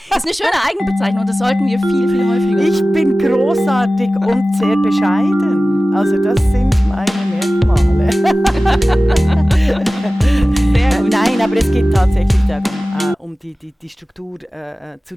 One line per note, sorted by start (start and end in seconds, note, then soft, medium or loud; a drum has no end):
0.80 1.47 G3 medium
1.49 2.18 G3 medium
1.83 3.58 F4 loud
2.19 3.57 G3 medium
2.52 3.57 G4 medium
3.22 3.58 A#4 medium
3.58 4.27 G3 medium
4.28 4.97 G3 medium
4.63 6.37 D4 medium
4.98 6.37 G3 medium
5.32 6.37 F4 medium
6.03 6.37 G4 medium
6.37 6.67 G1 loud
6.37 7.06 G3 medium
6.37 kick loud
6.37 closed hi-hat medium
6.72 kick medium
6.72 snare soft
6.72 closed hi-hat medium
7.07 7.76 G3 medium
7.07 snare loud
7.07 snare medium
7.07 closed hi-hat medium
7.41 9.16 F4 loud
7.41 closed hi-hat medium
7.62 7.75 G1 medium
7.62 kick medium
7.76 8.06 D2 medium
7.76 9.15 G3 medium
7.76 kick loud
7.76 closed hi-hat medium
8.11 9.16 G4 medium
8.11 closed hi-hat medium
8.46 8.76 A#1 medium
8.46 snare loud
8.46 snare medium
8.46 closed hi-hat medium
8.81 9.11 A#1 medium
8.81 9.16 A#4 medium
8.81 closed hi-hat medium
9.16 9.46 D#2 loud
9.16 9.85 G3 medium
9.16 closed hi-hat medium
9.51 kick medium
9.51 closed hi-hat medium
9.86 10.55 G3 medium
9.86 snare loud
9.86 snare medium
9.86 closed hi-hat medium
10.21 11.95 D4 medium
10.21 kick medium
10.21 closed hi-hat medium
10.42 10.54 C2 medium
10.56 10.86 A#1 medium
10.56 11.95 G3 medium
10.56 closed hi-hat medium
10.75 kick medium
10.75 snare soft
10.91 11.95 F4 medium
10.91 closed hi-hat medium
11.12 closed hi-hat soft
11.26 snare loud
11.26 snare medium
11.26 closed hi-hat medium
11.61 11.90 D2 medium
11.61 11.95 G4 medium
11.61 closed hi-hat medium
11.95 12.25 G1 loud
11.95 12.64 G3 medium
11.95 kick loud
11.95 closed hi-hat loud
12.30 kick loud
12.30 snare soft
12.30 closed hi-hat medium
12.65 13.14 G3 medium
12.65 snare loud
12.65 snare medium
12.65 closed hi-hat medium
12.99 13.14 F4 loud
12.99 closed hi-hat medium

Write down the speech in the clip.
ist eine schöne Eigenbezeichnung und das sollten wir viel, viel häufiger ich machen. Ich bin großartig und sehr bescheiden. Also das sind meine Merkmale. Sehr äh, gut. Äh, nein, aber es geht tatsächlich darum, äh, um die, die, die Struktur äh, zu